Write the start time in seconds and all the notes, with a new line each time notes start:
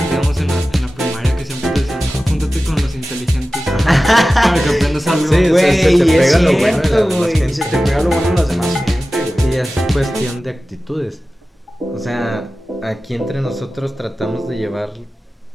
0.11 F2 F3 C4 E4 A4, closed hi-hat, shaker
0.23 kick, closed hi-hat, shaker
0.36 F2, snare, closed hi-hat, shaker
0.48 F3 C4 E4 A4, open hi-hat, shaker
0.61 C2, closed hi-hat, shaker
0.74 kick, snare, closed hi-hat, shaker
0.87 closed hi-hat
0.99 F3 C4 E4 A4, open hi-hat, shaker
1.12 closed hi-hat, shaker
1.24 F3 C4 E4 A4, kick, closed hi-hat, shaker
1.39 closed hi-hat
1.50 open hi-hat, shaker
1.63 F2 F3 C4 E4 G4, closed hi-hat, shaker
1.76 kick, snare, closed hi-hat, shaker
1.88 F3 C4 E4 G4, closed hi-hat, shaker
2.01 C2, open hi-hat, shaker
2.14 C2, closed hi-hat, shaker
2.27 C2, kick, closed hi-hat, shaker
2.40 closed hi-hat, shaker
2.52 open hi-hat, shaker
2.65 G1, closed hi-hat, shaker
2.77 kick, snare, closed hi-hat, shaker
2.90 closed hi-hat
3.03 open hi-hat, shaker
3.16 closed hi-hat, shaker
3.28 kick, closed hi-hat, shaker
3.41 closed hi-hat
3.53 open hi-hat, high woodblock, shaker
3.66 G1 G3 C4 E4 B4, closed hi-hat, shaker
3.79 kick, snare, closed hi-hat, shaker
3.92 G1, closed hi-hat, shaker
4.04 C2 G3 C4 E4 B4, open hi-hat, high woodblock, shaker
4.17 C2 G3 C4 E4 B4, closed hi-hat, shaker
4.30 C2, kick, closed hi-hat, shaker
4.43 C2, snare, closed hi-hat, shaker
4.55 G3 C4 E4 B4, open hi-hat, shaker
4.69 G1, closed hi-hat, shaker
4.81 kick, snare, closed hi-hat, shaker
4.94 closed hi-hat
5.06 G3 C4 E4 B4, open hi-hat, shaker
5.19 closed hi-hat, shaker
5.31 G3 C4 E4 B4, kick, closed hi-hat, shaker
5.44 closed hi-hat
5.57 open hi-hat, shaker
5.70 C2, closed hi-hat, shaker
5.82 kick, snare, closed hi-hat, shaker
5.96 closed hi-hat, shaker
6.07 E2 F3 C4 E4 A4, open hi-hat, shaker
6.21 closed hi-hat, shaker
6.33 F2, kick, closed hi-hat, shaker
6.47 closed hi-hat, shaker
6.59 open hi-hat, shaker
6.72 C2, closed hi-hat, shaker
6.84 kick, snare, closed hi-hat, shaker
6.98 closed hi-hat
7.10 open hi-hat, shaker
7.22 closed hi-hat, shaker
7.35 kick, closed hi-hat, shaker
7.48 closed hi-hat
7.61 open hi-hat, high woodblock, shaker
7.73 C2 F3 C4 E4 A4, closed hi-hat, shaker
7.86 kick, snare, closed hi-hat, shaker
7.99 C2, closed hi-hat, shaker
8.11 F2 F3 C4 E4 A4, open hi-hat, high woodblock, shaker
8.24 F2 F3 C4 E4 A4, closed hi-hat, shaker
8.37 F2, kick, closed hi-hat, shaker
8.49 F2, snare, closed hi-hat, shaker
8.62 F3 C4 E4 A4, open hi-hat, shaker
8.75 C2, closed hi-hat, high woodblock, shaker
8.88 kick, snare, closed hi-hat, shaker
9.01 closed hi-hat, shaker
9.12 F3 C4 E4 A4, open hi-hat, shaker
9.26 closed hi-hat, shaker
9.38 F3 C4 E4 A4, kick, closed hi-hat, shaker
9.51 closed hi-hat, shaker
9.64 open hi-hat, shaker
9.76 F2 F3 C4 E4 G4, closed hi-hat, shaker
9.89 kick, snare, closed hi-hat, shaker
10.02 F3 C4 E4 G4, closed hi-hat, shaker
10.14 A2, open hi-hat, shaker
10.28 closed hi-hat, shaker
10.40 closed hi-hat
10.54 closed hi-hat
10.66 closed hi-hat
10.79 closed hi-hat
10.91 closed hi-hat
11.04 closed hi-hat
11.29 closed hi-hat
11.41 closed hi-hat
11.54 closed hi-hat
11.68 closed hi-hat, high woodblock
11.80 G3 C4 E4 B4, closed hi-hat
11.93 closed hi-hat
12.06 closed hi-hat
12.18 G3 C4 E4 B4, closed hi-hat, high woodblock
12.31 G3 C4 E4 B4, closed hi-hat
12.43 closed hi-hat
12.57 closed hi-hat
12.68 G3 C4 E4 B4, closed hi-hat
12.82 closed hi-hat
12.95 closed hi-hat
13.08 closed hi-hat
13.19 G3 C4 E4 B4
13.33 closed hi-hat
13.44 G3 C4 E4 B4, closed hi-hat
13.59 closed hi-hat
13.71 closed hi-hat
13.84 closed hi-hat
13.95 closed hi-hat
14.09 closed hi-hat
14.20 F3 C4 E4 A4, closed hi-hat
14.35 closed hi-hat
14.47 closed hi-hat
14.60 closed hi-hat
14.72 closed hi-hat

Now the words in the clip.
digamos en la, en la primaria, que siempre te decían, no, júntate con los inteligentes para que aprendas algo. Sí, o sea, Güey, se te pega lo bueno de la demás Y gente. se te pega lo bueno de las demás gente, güey. Y es cuestión de actitudes. O sea, aquí entre nosotros tratamos de llevar